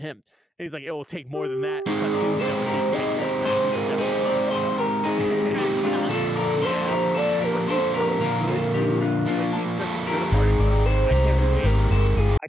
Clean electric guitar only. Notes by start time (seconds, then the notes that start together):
1.87 D#4 G#4
2.13 A#4 D5
2.40 G#4 C5
2.66 G4 A#4
2.92 D#4 G#4
3.19 G4 A#4
3.45 G#4 C5
3.72 F4 G#4
3.98 D#4 G#4
4.25 A#4 D5
4.51 G#4 C5
4.78 G4 A#4
5.04 D#4 G#4
5.30 D#4 G4
5.83 D4 F4
6.10 F4 A4
6.36 A#4 D5
6.62 A4 C5
6.88 G4 A#4
7.15 F4 A4
7.42 G4 A#4
7.68 A4 C5
7.94 G4 A#4
8.21 F4 A#4
8.48 F4 A4
8.74 D4 G4
9.01 D4 F4
9.27 D4 F4
9.53 F4 A5
10.07 G4 A#4
10.33 D#4 G#4
10.60 A#4 D5
10.86 G#4 C5
11.12 G4 A#4
11.39 D#4 G#4
11.64 G4 A#4
11.91 G#4 C5
12.17 F4 G#4